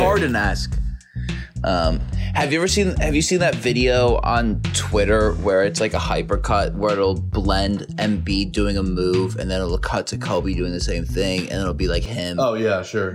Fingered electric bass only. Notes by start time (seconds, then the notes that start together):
0.03 D2
0.16 E2
0.44 B1
1.16 B1
1.56 B1
1.84 B1
2.12 F#2
2.68 D#2
2.96 D2
3.40 D3
3.52 muted fingered electric bass stroke
3.68 D3
3.96 A2
4.24 A1
4.52 A1
4.64 F#1
4.92 F2
5.20 E2
5.64 E3
5.92 E2
6.05 E3
6.48 E2
6.61 E3
7.05 F#2
7.17 F#2
7.33 F2
7.45 E2
7.89 E3
8.16 E2
8.30 E3
8.73 E2
8.85 E3
9.13 A2
9.41 B1
10.13 B2
10.41 B1
10.53 B2
10.97 B1
11.09 B2
11.53 B1
11.65 C#2
11.81 C2
11.93 B1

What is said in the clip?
Harden esque. Um, have you ever seen Have you seen that video on Twitter where it's like a hypercut where it'll blend Embiid doing a move and then it'll cut to Kobe doing the same thing and it'll be like him, Oh yeah, sure.